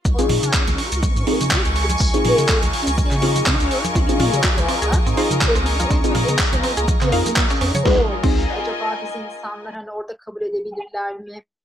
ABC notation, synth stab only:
X:1
M:4/4
L:1/16
Q:"Swing 16ths" 1/4=123
K:Db
V:1 name="Synth stab"
z [CEFA]8- [CEFA] [CEFA]6- | [CEFA] [CEFA]8- [CEFA] [CEFA]6- | [CEFA] [CEFA]8- [CEFA] [CEFA]6- | [CEFA] [CEFA]8- [CEFA] [CEFB] z4 z |
[CEFA] z2 [CEFA]2 z8 z3 |]